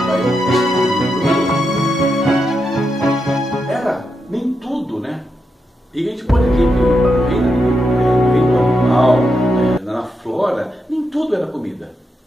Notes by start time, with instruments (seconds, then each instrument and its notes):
Already playing: analog synth pad F#3 C#4 F#4 C#5, grand piano G#6
0.00 violin section B5, grand piano D#6
0.11 violin section C#6
0.24 cello section B2, viola section B3 C#4, synth pluck B4, violin section B5
0.49 cello section B2, synth pluck B3, viola section C#4 F#4
0.74 cello section B2, viola section C#4 F#4, synth pluck C#5
0.99 cello section B2, viola section B3 C#4, synth pluck B4
1.24 cello section C#3, synth pluck C#3, analog synth pad G#3 C#4 E4 C#5, viola section C#4 E4, violin section C#6
1.49 cello section C#3, synth pluck E3, viola section C#4 E4, grand piano C#6
1.75 cello section C#3, synth pluck E3, viola section G#3 C#4
2.00 cello section C#3, synth pluck C#4, viola section C#4 E4
2.25 synth pluck C#3, cello section C#3, viola section C#4 E4, violin section F#5, grand piano B5
2.50 violin section G#5
2.63 violin section A5
2.75 cello section C#3, viola section G#3 C#4, synth pluck G#3, violin section G#5
3.01 synth pluck C#3, cello section C#3, viola section C#4 E4
3.26 cello section C#3, synth pluck C#4, viola section C#4 E4
3.51 cello section C#3, synth pluck G#3, viola section G#3 C#4
6.29 double bass section B1, cello section B2, analog synth pad F#3 C#4 F#4 C#5, synth pluck B3, viola section C#4 F#4, french horn section B4, taiko, impact
6.54 synth pluck F#4
6.80 synth pluck F#4
7.05 synth pluck C#5, grand piano D#6
7.30 synth pluck B3, french horn section E4
7.57 french horn section F#4
7.70 french horn section G#4
7.81 french horn section F#4, synth pluck B4
8.06 synth pluck B3
8.31 synth pluck C#5
8.56 synth pluck B4, grand piano B5
8.81 synth pluck B3, french horn section D#4
9.06 synth pluck F#4
9.31 synth pluck F#4
9.57 synth pluck C#5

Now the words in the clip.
vai destruir o meu corpo. Era nem tudo, né? E a gente pode ver que no reino, é, no reino animal, é, na flora, nem tudo era comida.